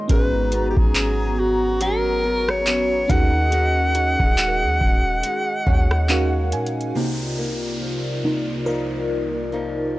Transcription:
Already playing: nylon-string guitar D#3 G#3 C#4, synth pluck D#4
0.08 808-style bass G#1, nylon-string guitar G#2, fm electric piano B3 C#4 F#4, analog synth pad B3 F#4 A#5, alto saxophone B4, kick, closed hi-hat
0.12 fm electric piano G#4
0.52 nylon-string guitar B3, closed hi-hat
0.70 alto saxophone G4
0.77 808-style bass G#1, alto saxophone G#4, kick
0.95 nylon-string guitar F#3, clap, closed hi-hat
1.39 alto saxophone F#4
1.81 nylon-string guitar F#3, alto saxophone A#4, closed hi-hat
2.24 nylon-string guitar B3
2.49 alto saxophone C#5, cross-stick
2.67 nylon-string guitar F#3 B3 C#4, clap, closed hi-hat
3.08 808-style bass D#2, nylon-string guitar D#3, fm electric piano C#4 D#4 F#4, analog synth pad G#4 D#5, alto saxophone F#5, kick, closed hi-hat
3.12 fm electric piano G#4
3.52 nylon-string guitar D#3, closed hi-hat
3.95 nylon-string guitar C#4, synth pluck D#4, closed hi-hat
4.20 808-style bass D#1, kick
4.25 synth pluck G#4
4.38 nylon-string guitar G#3, clap, closed hi-hat
4.48 synth pluck A#4
4.63 808-style bass D#2
4.81 808-style bass D#1, kick
5.23 nylon-string guitar G#3, closed hi-hat
5.67 808-style bass D#2, nylon-string guitar C#4, fm electric piano F#5, kick
5.91 cross-stick
6.09 nylon-string guitar G#3 C#4 F#4, fm electric piano C#4 D#4 F#4 A#4 F5, clap, closed hi-hat
6.52 808-style bass A#2, fm electric piano G#5, closed hi-hat
6.66 closed hi-hat
6.81 closed hi-hat
6.95 analog synth pad C2 C3 D#4 F4 A#4 D5, nylon-string guitar C3, fm electric piano C3 A#3 D#4, downlifter
7.38 nylon-string guitar A#3
7.81 nylon-string guitar F3
8.24 fm electric piano C3 A#3 D#4
8.66 nylon-string guitar F3 A#3 D#4, fm electric piano A#4
9.52 nylon-string guitar F3 A#3 D#4

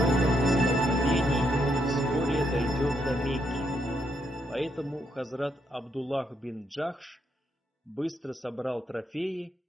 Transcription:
Already playing: double bass section B1, ambient pad C#3 F#3 B3 E4 A4, synth texture A5
0.60 clean electric guitar A5
2.98 clean electric guitar F#5
5.39 clean electric guitar E5

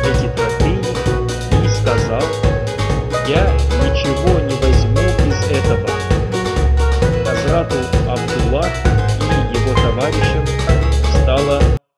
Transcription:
Already playing: upright bass B1
0.03 cavaquinho D#4 F#4 C#5, steel pan B4, cross-stick, closed hi-hat
0.14 kick, closed hi-hat, cowbell
0.37 upright bass B1, cavaquinho D#4 F#4 A#4, steel pan A#4, cross-stick, closed hi-hat
0.49 closed hi-hat
0.60 steel pan G#4, kick, closed hi-hat, cowbell
0.72 upright bass B2
0.83 cavaquinho D#4 F#4 B4, closed hi-hat
0.94 upright bass B1, cavaquinho D#4 F#4 B4, cross-stick, closed hi-hat
1.05 upright bass A#1, steel pan F#4, kick, closed hi-hat, cowbell
1.28 cavaquinho D#4 F#4 B4, closed hi-hat
1.41 closed hi-hat
1.51 upright bass G#1, steel pan G#4, kick, closed hi-hat, cowbell
1.63 cavaquinho D#4 G#4 B4
1.74 closed hi-hat
1.86 cavaquinho D#4 G#4 B4, steel pan A#4, cross-stick, closed hi-hat
1.98 kick, closed hi-hat, cowbell
2.19 upright bass G#1, cavaquinho D#4 G#4 C#5, steel pan B4, cross-stick, closed hi-hat
2.33 closed hi-hat
2.43 steel pan C#5, kick, closed hi-hat, cowbell
2.55 upright bass G#2
2.67 cavaquinho D#4 G#4 B4, closed hi-hat
2.77 upright bass G#1, cavaquinho D#4 G#4 C#5, cross-stick, closed hi-hat
2.89 upright bass B1, kick, closed hi-hat, cowbell
3.10 cavaquinho D#4 G#4 B4, steel pan D#5, closed hi-hat
3.25 cross-stick, closed hi-hat
3.34 upright bass C#2, steel pan B4, kick, closed hi-hat, cowbell
3.47 cavaquinho E4 G#4 C#5
3.58 closed hi-hat
3.69 cavaquinho E4 G#4 B4, cross-stick, closed hi-hat
3.79 steel pan C#5, kick, closed hi-hat, cowbell
3.88 steel pan C#5
3.95 steel pan C#5
4.02 upright bass C#2, cavaquinho E4 G#4, steel pan C#5, cross-stick, closed hi-hat
4.06 cavaquinho C#5, steel pan C#5
4.16 steel pan C#5, closed hi-hat
4.25 steel pan C#5, kick, closed hi-hat, cowbell
4.33 steel pan C#5
4.39 upright bass C#3
4.49 cavaquinho E4 G#4 C#5, closed hi-hat
4.62 upright bass C#2, cavaquinho E4 G#4 C#5, cross-stick, closed hi-hat
4.73 upright bass G#1, kick, closed hi-hat, cowbell
4.96 cavaquinho E4 G#4 C#5, steel pan C#5, closed hi-hat
5.08 closed hi-hat
5.18 upright bass F#2, kick, closed hi-hat, cowbell
5.30 cavaquinho F#4 A#4 C#5
5.42 steel pan B4, closed hi-hat
5.53 cavaquinho F#4 A#4 C#5, cross-stick, closed hi-hat
5.64 steel pan A#4, kick, closed hi-hat, cowbell
5.87 upright bass F#2, cavaquinho F#4 A#4 C#5, steel pan G#4, cross-stick, closed hi-hat
5.99 closed hi-hat
6.11 kick, closed hi-hat, cowbell
6.23 upright bass F#3
6.32 cavaquinho F#4 A#4 C#5, steel pan F#4, closed hi-hat
6.44 upright bass F#2, cavaquinho F#4 A#4 C#5, cross-stick, closed hi-hat
6.56 upright bass C#2, kick, closed hi-hat, cowbell
6.77 cavaquinho F#4 A#4 C#5, steel pan A#4, closed hi-hat
6.91 cross-stick, closed hi-hat
7.02 upright bass E2, steel pan B4, kick, closed hi-hat, cowbell
7.12 cavaquinho E4 F#4 B4
7.25 steel pan C#5, closed hi-hat
7.34 cavaquinho E4 F#4 B4, cross-stick, closed hi-hat
7.47 steel pan D#5, kick, closed hi-hat, cowbell
7.69 upright bass E2, cavaquinho E4 F#4 B4, cross-stick, closed hi-hat
7.82 closed hi-hat
7.92 kick, closed hi-hat, cowbell
8.05 upright bass E3
8.16 cavaquinho E4 F#4 G#4, closed hi-hat
8.28 upright bass E2, cavaquinho E4 F#4 B4, cross-stick, closed hi-hat
8.39 upright bass B1, kick, closed hi-hat, cowbell
8.62 cavaquinho E4 F#4 A#4, steel pan E5, closed hi-hat
8.74 closed hi-hat
8.85 upright bass G#1, steel pan F#5, kick, closed hi-hat, cowbell
8.98 cavaquinho D#4 G#4 C5
9.08 closed hi-hat
9.20 cavaquinho D#4 G#4 C5, cross-stick, closed hi-hat
9.29 steel pan G#5, kick, closed hi-hat, cowbell
9.54 upright bass G#1, cavaquinho D#4 G#4 A#4, cross-stick, closed hi-hat
9.67 closed hi-hat
9.75 steel pan C6, kick, closed hi-hat, cowbell
9.89 upright bass G#2
10.00 cavaquinho D#4 G#4 A#4, closed hi-hat
10.11 upright bass G#1, cavaquinho D#4 G#4 C5, cross-stick, closed hi-hat
10.21 upright bass C2, steel pan G#5, kick, closed hi-hat, cowbell
10.46 cavaquinho D#4 G#4 A#4, closed hi-hat
10.59 cross-stick, closed hi-hat
10.67 upright bass C#2, steel pan E5, kick, closed hi-hat, cowbell
10.81 cavaquinho E4 G#4 C#5
10.92 closed hi-hat
11.03 cavaquinho E4 G#4 C#5, cross-stick, closed hi-hat
11.14 steel pan C#5, kick, closed hi-hat, cowbell
11.37 upright bass C#2, cavaquinho E4 G#4 C#5, cross-stick, closed hi-hat
11.50 closed hi-hat
11.60 kick, closed hi-hat, cowbell
11.73 upright bass C#3

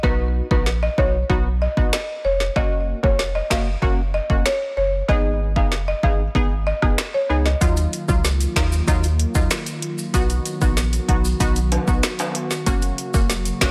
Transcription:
0.03 sub bass B1, synth stab B3 D#4 F#4, marimba B4, kick
0.51 sub bass A#1, synth stab B3 D#4 F#4, marimba B4, kick
0.66 snare
0.83 marimba D#5
0.98 sub bass B1, synth stab B3 D#4 F#4, marimba C#5, kick
1.29 sub bass B1, synth stab B3 D#4 F#4, kick
1.62 marimba D#5
1.77 sub bass G#1, synth stab B3 D#4 F#4, kick
1.93 marimba D#5, finger snap, snare
2.25 sub bass F1, marimba C#5
2.40 snare
2.56 sub bass F#1, synth stab A#3 C#4 F#4, marimba D#5, kick
3.03 sub bass F1, synth stab A#3 C#4 F#4, marimba C#5, kick
3.19 snare
3.35 marimba D#5
3.50 sub bass F#1, synth stab A#3 C#4 F#4, marimba F5, finger snap, kick, snare
3.82 sub bass F#1, synth stab A#3 C#4 F#4, kick
4.14 marimba D#5
4.30 sub bass F1, synth stab A#3 C#4 F#4, kick
4.46 marimba C#5, finger snap, snare
4.77 sub bass F#1, marimba C#5
5.08 sub bass G#1, synth stab B3 D#4 G#4, marimba D#5, kick
5.56 sub bass F#1, synth stab B3 D#4 G#4, marimba F5, kick
5.72 snare
5.88 marimba D#5
6.03 sub bass G#1, synth stab B3 D#4 G#4, marimba F5, kick
6.35 sub bass G#1, synth stab B3 D#4 G#4, kick
6.67 marimba D#5
6.82 sub bass F1, synth stab B3 D#4 G#4, kick, cross-stick
6.98 finger snap, snare
7.14 marimba C#5
7.29 sub bass C#2, synth stab B3 D#4 G#4
7.46 marimba D#5, snare
7.61 sub bass D#2, analog synth pad D#3 F#3 A#3 F4, synth stab F#3 D#4 F4, kick, closed hi-hat, maracas
7.77 closed hi-hat, maracas
7.93 closed hi-hat, maracas
8.08 sub bass C#2, synth stab F#3 D#4 F4, kick, maracas
8.25 snare, closed hi-hat, maracas
8.40 closed hi-hat, maracas
8.56 sub bass D#2, synth stab F#3 D#4 F4, finger snap, kick, snare, closed hi-hat
8.72 maracas
8.87 sub bass D#2, synth stab F#3 D#4 F4, kick, closed hi-hat, maracas
9.04 closed hi-hat, maracas
9.19 closed hi-hat
9.35 sub bass D#2, synth stab F#3 D#4 F4, kick, maracas
9.51 finger snap, snare, closed hi-hat, maracas
9.66 closed hi-hat, maracas
9.82 closed hi-hat
9.98 maracas
10.14 sub bass B1, analog synth pad D#3 F#3 B3 F#4, synth stab B3 D#4 F#4, kick, closed hi-hat, maracas
10.30 closed hi-hat, maracas
10.46 closed hi-hat, maracas
10.61 sub bass A#1, synth stab B3 D#4 F#4, kick, maracas
10.77 snare, closed hi-hat, maracas
10.93 closed hi-hat, maracas
11.09 sub bass B1, synth stab B3 D#4 F#4, kick, closed hi-hat
11.25 maracas
11.40 sub bass B1, synth stab B3 D#4 F#4, kick, closed hi-hat, maracas
11.56 closed hi-hat, maracas
11.72 closed hi-hat, high timbale
11.88 sub bass B1, synth stab B3 D#4 F#4, kick, maracas
12.03 finger snap, snare, closed hi-hat, maracas
12.19 closed hi-hat, high timbale, maracas
12.35 closed hi-hat
12.51 snare, maracas
12.66 sub bass F#1, analog synth pad C#3 F#3 A#3, synth stab A#3 C#4 F#4, kick, closed hi-hat, maracas
12.82 closed hi-hat, maracas
12.98 closed hi-hat, maracas
13.14 sub bass F1, synth stab A#3 C#4 F#4, kick, maracas
13.30 snare, closed hi-hat, maracas
13.45 closed hi-hat, maracas
13.61 sub bass F#1, synth stab A#3 C#4 F#4, finger snap, kick, snare, closed hi-hat

